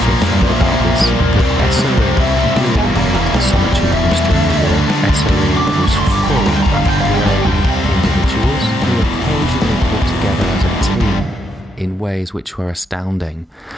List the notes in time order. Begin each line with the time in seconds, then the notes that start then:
0.01 A#1 A#2 F3 A#3, crash
0.21 F2 A#2 F3 A#3, snare, crash
0.39 A#1 A#2 F3 A#3 C5 E5, kick, crash
0.59 A#1 A#2 F3 A#3 C5, kick, crash
0.63 E5
0.79 A#1 A#2 F3 A#3 C5 E5, crash
0.99 A#1 A#2 F3 A#3 A#4 D5, snare
1.19 A#1 A#2 F3 A#3 A#4 D5, floor tom
1.38 C2 C3 G3 C4 A#4 D5, kick, splash, crash
1.58 C2 C3 G3 C4 G4, crash
1.62 C5
1.77 C3 G3 C4 G4 C5, snare, crash
1.97 C2 C3 G3 C4 G4, kick, crash
2.01 C5
2.16 C2 C3 G3 C4 E5, kick, crash
2.36 C3 G3 C4, crash
2.56 C3 G3 C4, snare, crash
2.75 E1 E2 B2 E3 F5 A#5, kick, crash
2.94 E1 E2 B2 E3 F5 A#5, crash
3.13 E1 E2 B2 E3 F5 A#5, crash
3.33 B1 E2 B2 E3 D5 G5, snare, crash
3.52 E1 E2 B2 E3 D5 G5, kick, crash
3.72 E1 E2 B2 E3 D5 G5, kick, crash
3.91 E1 E2 B2 E3 E5, crash
4.10 E2 B2 E3, snare, crash
4.30 D2 D3 A3 D4, kick, crash
4.49 D2 D3 A3 D4, crash
4.69 D2 D3 A3 D4, crash
4.88 D3 A3 D4, snare, crash
5.09 D2 D3 A3 D4, kick, crash
5.28 D2 D3 A3 D4, kick, crash
5.47 D3 A3 D4, crash
5.57 D6
5.67 D3 A3 D4, snare, crash
5.83 D3 C#6, crash
5.87 F#1 A3 D4, kick
5.97 C6
6.06 G1 G2 D3 G3, kick, crash
6.11 D6
6.23 G1 G2 D3 G5, crash
6.27 G3
6.36 A#5
6.45 D2 G2 D3 G3, snare, crash
6.49 G5
6.62 G1 G2 A#5, kick, crash
6.67 D3 G3
6.74 F5
6.85 G1 G2 D3 G3 G5, kick, crash
7.01 G2 F5, crash
7.05 G1 D3 G3
7.15 G5
7.24 G1 G2 D3 G3, snare
7.29 D5
7.41 G1 G2 D3 G5, floor tom
7.46 G3
7.64 C2 C3 G3 C4, kick, crash
7.84 C2 C3 G3 C4, open hi-hat
8.03 C2 C3 G3 C4, snare, open hi-hat
8.23 C2 C3 G3 C4, kick, open hi-hat
8.43 C2 C3 G3 C4, kick, open hi-hat
8.63 A2 C3 G3 C4, open hi-hat
8.82 F#2 C3 G3 C4, snare, open hi-hat
9.02 E1 E2 B2 E3, kick, open hi-hat
9.22 E1 E2 B2 E3, open hi-hat
9.42 E1 E2 B2 E3, open hi-hat
9.61 E1 E2 B2 E3, snare, open hi-hat
9.81 E1 E2 B2 E3, kick, open hi-hat
10.01 E1 E2 B2 E3, kick, open hi-hat
10.20 D2 E2 B2 E3, open hi-hat
10.40 E1 E2 B2 E3, snare, open hi-hat
10.60 E1 E2 B2 E3, kick, open hi-hat
10.80 G1 G2 D3 G3, kick, snare
11.00 G1 G2 D3 G3, kick, crash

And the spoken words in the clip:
fifth hand about this that SOE really made some achievements during the war. SOE was full of brave individuals who occasionally pulled together as a team in ways which were astounding.